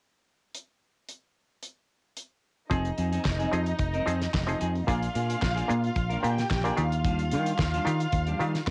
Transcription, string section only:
2.71 D#4 D#5
4.88 F4 F5
6.23 G4 G5
6.79 F4 F5

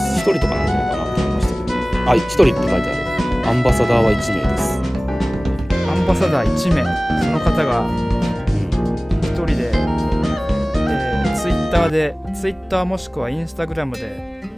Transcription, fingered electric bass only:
Already playing: C#2
0.42 C#2
0.54 C#2
1.17 C#2
1.43 B1
1.56 muted fingered electric bass stroke
1.67 B1
1.93 B1
2.43 B1
2.56 B1
3.18 B1
3.44 B1
3.69 C#2
3.93 C#2
4.44 C#2
4.58 C#2
4.69 C2
5.20 C2
5.45 C2
5.70 F2
6.09 F2
6.34 muted fingered electric bass stroke
6.46 D#2
6.71 F2
6.97 muted fingered electric bass stroke
7.10 D#2
7.47 A#1
7.71 A#1
8.11 A#1
8.47 G#1
8.72 A#1
9.11 G#1
9.48 A#1
9.73 D#2
10.12 D#2
10.37 muted fingered electric bass stroke
10.49 C#2
10.74 D#2
10.99 muted fingered electric bass stroke
11.13 C#2
11.50 D#2
11.75 G2

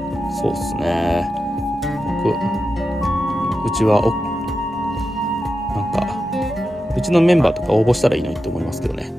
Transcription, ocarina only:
Already playing: A#5
0.15 G#5
0.85 G#5
1.97 A#5
3.01 C#6
3.54 A#5
4.57 A#5
5.42 G#5
6.49 D#5

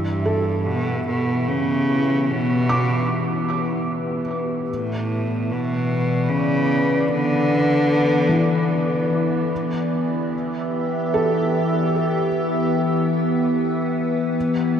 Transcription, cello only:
Already playing: G2
0.66 B2
1.08 B2
1.48 C#3
2.31 B2
4.70 A2
5.51 B2
6.29 C#3
7.08 D3

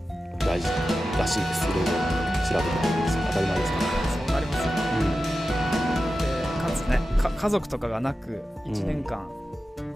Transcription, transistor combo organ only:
0.42 E4
0.64 F#4
0.89 E4
1.14 F#4
1.61 E4
1.86 F#4
2.12 F#4
2.60 A#4
2.83 G#4
3.08 F#4
3.57 B4
4.29 E4
4.54 F#4
4.59 E4
4.67 F#4
5.01 E4
5.50 F#4
5.96 E4

